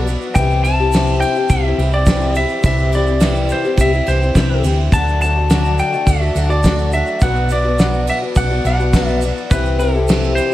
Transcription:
Already playing: B1 B3 F#4 D5
0.07 F#3 B3 D4, ride, shaker
0.11 F#4
0.22 shaker
0.35 C2 C3 E3 C4 E4 G4 G5, kick, ride, shaker
0.39 G4
0.51 shaker
0.64 E3 C4 A5, ride, shaker
0.68 E4 G4
0.80 C4 E4 G4
0.92 C3 E3 C4 E4 G4, snare, ride, shaker
1.07 shaker
1.20 G5, ride, shaker
1.36 C4 E4 G4, shaker
1.49 C2 E5, kick, ride, shaker
1.65 C4 E4 G4
1.78 C2 E3 C4 E4, ride
1.82 G4
1.92 E4 G4 D5, shaker
1.97 C4
2.06 C3 E3 C4 E4 G4, kick, snare, ride, shaker
2.21 shaker
2.35 E3 C4 E4 E5, ride, shaker
2.39 G4
2.49 shaker
2.63 C2 C3 E3 C4 E4 G4 E5, kick, ride, shaker
2.78 shaker
2.92 E3 C4 E4 G4 D5, ride, shaker
3.07 C4 E4 G4, shaker
3.20 C3 E3 C4 E4 G4, snare, ride, shaker
3.35 shaker
3.49 C5, ride, shaker
3.64 C4 E4 G4, shaker
3.77 C2 E5, kick, ride, shaker
3.93 C4 E4 G4, shaker
4.06 C2 E3 C4 E4 G4 C5, ride, shaker
4.21 C4 E4 G4, shaker
4.35 C2 C3 E3 C4 E4 G4, kick, snare, ride, shaker
4.64 D2 E3 C4 E4 G4, ride, shaker
4.92 D2 D3 F#3 A3 D4 F#4 A4 A5, kick, crash, shaker
5.08 shaker
5.21 F#3 A3 D4 A5, ride, shaker
5.25 F#4
5.36 A3 D4 F#4
5.49 D3 F#3 A3 D4 F#4, snare, ride, shaker
5.65 shaker
5.78 G5, ride, shaker
5.93 A3 D4 F#4, shaker
6.06 D2 E5, kick, ride, shaker
6.21 A3 D4 F#4
6.35 D2 F#3 A3 D4 F#4, ride, shaker
6.49 A3 D4 F#4 D5, shaker
6.64 D3 F#3 A3 D4 F#4, kick, snare, ride, shaker
6.78 shaker
6.92 F#3 A3 D4 F#4 E5, ride, shaker
7.07 shaker
7.21 B1 B2 F#3 B3 D4 F#4 D5 F#5, kick, ride, shaker
7.35 shaker
7.49 F#3 B3 D4 F#4 D5, ride, shaker
7.64 B3 D4 F#4
7.78 B2 F#3 B3 D4 F#4, snare, ride, shaker
7.93 shaker
8.07 E5, ride, shaker
8.22 B3 D4 F#4
8.36 B1 F#5, kick, ride, shaker
8.51 B3 D4 F#4
8.64 B1 F#3 B3 D4 F#4 F#5, ride, shaker
8.79 B3 D4 F#4, shaker
8.93 B2 F#3 B3 D4 F#4, kick, snare, ride, shaker
9.07 E5, shaker
9.22 F#3 B3 D4 F#4, ride, shaker
9.37 shaker
9.51 C2 C3 E3 C4 E4 G4 B4, kick, ride, shaker
9.65 shaker
9.79 E3 C4 E4 G4 A4, ride, shaker
9.94 C4 E4 G4
10.08 C3 E3 C4 E4 G4, snare, ride, shaker
10.23 shaker
10.35 C5, ride, shaker

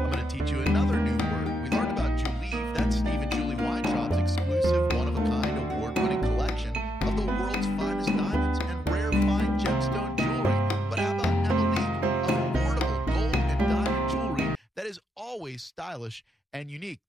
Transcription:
Already playing: D2 B3 D4 G4 B4
0.13 D5, muted nylon-string guitar stroke, high bongo, high conga
0.39 D2 D3 D4, high conga
0.65 D#2 D3 G3 B3 D4 G4, high bongo, low bongo, high conga, claves
0.92 A#3 B3 D4 G4 A#4, high bongo, high conga
1.19 D#3 A#3 D#4 G4 G5, high bongo, high conga
1.45 A#3 D#4 G4 G5, high conga
1.72 D#3 G3 A#3 D#4 G4, high bongo, high conga, claves
1.99 A#1 A#3 D#4 G4 D#5
2.25 F5, muted nylon-string guitar stroke, high bongo, high conga
2.52 A#3 A#4 D#5, high conga, claves
2.78 A#1 D#3 A#3 D#4 G4, high bongo, low bongo, high conga
3.04 A#3 D4 D#4 G4 D5, high conga
3.30 D3 A#3 D4 F4 D5, high bongo, high conga, claves
3.57 A#3 D4 F4 A#4 F5, high bongo, high conga
3.83 D3 A#3 D4 F4, high bongo, high conga, claves
4.10 F2 A#3 D4 F4 D5, high bongo, high conga
4.37 C5, muted nylon-string guitar stroke, high bongo, high conga
4.64 D#2 F3 F4, high conga
4.90 D2 D3 A#3 D4 F4 A#4, high bongo, low bongo, high conga, claves
5.17 A3 A#3 D4 F4 A4, high bongo, high conga
5.43 D3 A3 C4 D4 F#4, high bongo, high conga
5.70 A3 C4 F#4, high conga
5.95 D3 F#3 A3 C4 F#4, high bongo, high conga, claves
6.22 A1 A3 C4 D4 F#4 D5
6.49 A4, muted nylon-string guitar stroke, high bongo, high conga
6.75 A3 A4, high conga, claves
7.01 G1 D3 A3 C4 F#4 A4, high bongo, low bongo, high conga
7.28 A3 B3 C4 F#4 B4, high conga
7.54 D3 G3 B3 D4 G4, high bongo, high conga, claves
7.80 G3 B3 D4 G4, high bongo, high conga
8.06 D3 G3 B3 D4 G4, high bongo, high conga, claves
8.33 D2 B3 D4 G4 B4, high bongo, high conga
8.59 muted nylon-string guitar stroke, high bongo, high conga
8.86 D2 D3 D4, high bongo, high conga
9.12 C2 D3 G3 B3 D4 G4, high conga, claves
9.22 low bongo
9.38 G3 B3 D4 G4, low bongo, high conga
9.65 C3 D#3 A#3 C4 G4 C5, high bongo, high conga
9.92 A#3 C4 G4, high bongo, high conga
10.18 C3 D#3 A#3 C4 D#4 G4 D#5, high bongo, high conga, claves
10.44 G2 C3 A#3 C4 G4 C5, high bongo, high conga
10.70 muted nylon-string guitar stroke, high bongo, high conga
10.97 G3 G4 G5, high bongo, high conga, claves
11.23 F2 C3 D#3 A#3 C4 G4, high bongo, low bongo, high conga
11.49 C3 A#3 C4 G4 C5, high conga
11.75 C3 D#3 G#3 C4 D#4 F4 D#5, high bongo, claves
12.02 C3 G#3 C4 F4 C5, high bongo, high conga
12.28 C3 D#3 G#3 C4 F4, high bongo, high conga, claves
12.54 C2 D#3 G#3 C4 D#4 F4 D#5, high conga
12.80 C3 C4 C5, muted nylon-string guitar stroke, high bongo, high conga
13.07 A#1 D#3 D#4 D#5, high bongo, high conga
13.32 C2 C3 D#3 G#3 C4 F4, high bongo, low bongo, high conga, claves
13.59 G3 G#3 C4 F4 G4 G5, high bongo, high conga
13.86 C3 D#3 A#3 C4 G4 C5, high bongo, high conga
14.12 A#3 C4 G4, high bongo, high conga
14.38 C3 D#3 A#3 C4 D#4 G4 D#5, high bongo, high conga, claves

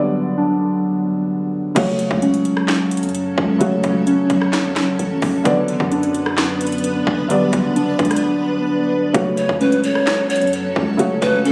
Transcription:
Already playing: D3 F#3 G3 B3 D4 B4 D5
0.38 D4
1.75 F#1 C#3 F#3 A3 C#4 F#4 A4 C#5, kick, closed hi-hat, crash
1.99 closed hi-hat
2.11 C#2, kick
2.22 C#4, closed hi-hat
2.34 closed hi-hat
2.45 closed hi-hat
2.57 cross-stick
2.68 snare, clap, closed hi-hat
2.91 closed hi-hat
2.97 closed hi-hat
3.03 F#2, closed hi-hat
3.09 closed hi-hat
3.15 closed hi-hat
3.38 C#2, kick
3.59 C#3 F#3 A3 F#4 C#5, closed hi-hat
3.84 C#2, kick, closed hi-hat
4.07 C#4, closed hi-hat
4.30 F#1, kick, closed hi-hat
4.42 cross-stick
4.53 snare, clap, closed hi-hat
4.65 F#2
4.76 snare, clap, closed hi-hat
4.99 A1, closed hi-hat
5.22 F#1, kick, open hi-hat
5.44 F#1 D3 F#3 B3 D4 B4 D5, kick, closed hi-hat
5.68 A1, closed hi-hat
5.80 F#2, kick
5.92 D4, closed hi-hat
6.03 closed hi-hat
6.14 closed hi-hat
6.26 cross-stick
6.37 snare, clap, closed hi-hat
6.61 closed hi-hat
6.67 closed hi-hat
6.72 closed hi-hat
6.78 closed hi-hat
6.84 closed hi-hat
7.07 F#1, kick
7.28 D3 F#3 G3 B3 D5, closed hi-hat
7.53 F#1, kick, closed hi-hat
7.76 D4, closed hi-hat
7.99 C#2, kick, closed hi-hat
8.05 closed hi-hat
8.11 cross-stick, closed hi-hat
8.16 closed hi-hat
9.13 F#1 C#3 F#3 A3 C#4 F#4 A4 C#5, kick, closed hi-hat
9.37 C#5, closed hi-hat
9.49 C#2, kick
9.61 C#4 B4, closed hi-hat
9.72 closed hi-hat
9.84 C#5, closed hi-hat
9.95 cross-stick
10.07 snare, clap, closed hi-hat
10.30 C#5, closed hi-hat
10.36 closed hi-hat
10.41 F#2, closed hi-hat
10.47 closed hi-hat
10.53 closed hi-hat
10.76 C#2, kick
10.97 C#3 F#3 A3 F#4 C#5, closed hi-hat
11.22 C#2 B4, kick, closed hi-hat
11.45 C#4 A4, closed hi-hat

